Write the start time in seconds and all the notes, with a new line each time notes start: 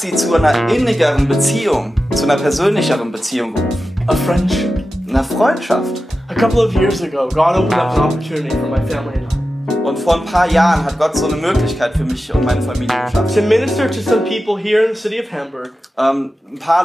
0.11 F#3 G#3 B3 D#4 E4, closed hi-hat
0.38 G#2
0.53 A#2, closed hi-hat
0.78 B2, closed hi-hat
0.92 closed hi-hat
1.18 C#3, closed hi-hat
1.30 F#3 G#3 A#3 C#4 E4, closed hi-hat
1.72 A#2, closed hi-hat
1.97 B2
2.10 C#3 F#3 G#3 A#3 C#4 E4, closed hi-hat
2.38 closed hi-hat
2.52 D#3, closed hi-hat
2.77 F#3 A#3 B3 C#4 D#4
2.91 closed hi-hat
3.17 closed hi-hat
3.31 closed hi-hat
3.55 F2 F#3 A#3 B3 C#4 D#4, closed hi-hat
3.71 F#2, closed hi-hat
3.97 A#2
4.10 C#3 F#3 A#3 B3 C#4 D#4, closed hi-hat
4.36 F#3, closed hi-hat
4.50 F#3 G#3 A#3 B3 C#4 D#4, closed hi-hat
4.76 G3
4.91 F#3, closed hi-hat
5.16 B3
5.30 F#3 A#3 B3 C#4 D#4, closed hi-hat
5.56 closed hi-hat
5.70 F#3 A#3 B3 C#4 F#4, closed hi-hat
5.96 closed hi-hat
6.10 C3, closed hi-hat
6.36 A2 F#3 A3 C4 D4 E4
6.50 B2, closed hi-hat
6.75 C3 F#3 A3 C4 D4 F#4
6.90 D3, closed hi-hat
7.30 D3, closed hi-hat
7.56 A2 F#3 G#3 B3 D#4 E4
7.70 B2, closed hi-hat
7.96 D3 F#3 G#3 B3 D#4 E4, closed hi-hat
8.10 D#3, closed hi-hat
8.36 closed hi-hat
8.48 G3 A#3 B3 C#4 D#4, closed hi-hat
8.53 B2
8.76 A2
8.90 A#2, closed hi-hat
9.15 B2
9.30 C#3, closed hi-hat
9.68 G#3 A#3 B3 D#4 F#4, closed hi-hat
10.09 G#3, closed hi-hat
10.35 F3, closed hi-hat
10.49 F#3, closed hi-hat
10.75 E3, closed hi-hat
10.89 D#3, closed hi-hat
11.14 D3 G#3 C4 D4 D#4 F#4
11.29 C3, closed hi-hat
11.53 A#2 G#3 C4 D4 D#4 F#4, closed hi-hat
11.69 C3, closed hi-hat
11.95 D#3
12.09 D3, closed hi-hat
12.34 B2 A3 B3 C#4 D4 F#4
12.49 G2, closed hi-hat
12.75 A2, closed hi-hat
12.88 B2, closed hi-hat
13.13 G2 G3 A#3 C#4 E4 F#4, closed hi-hat
13.28 closed hi-hat
13.66 G3 A#3 C#4 E4 F#4, closed hi-hat
13.93 closed hi-hat
14.06 G3 A#3 C#4 E4 F#4, closed hi-hat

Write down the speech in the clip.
sie zu einer innigeren Beziehung, zu einer persönlicheren Beziehung gerufen. a friendship. Einer Freundschaft. A couple of years ago, God opened up an opportunity for my family and I. Und vor ein paar Jahren hat Gott so eine Möglichkeit für mich und meine Familie to geschaffen, minister to some people here in the city of Hamburg ähm, ein paar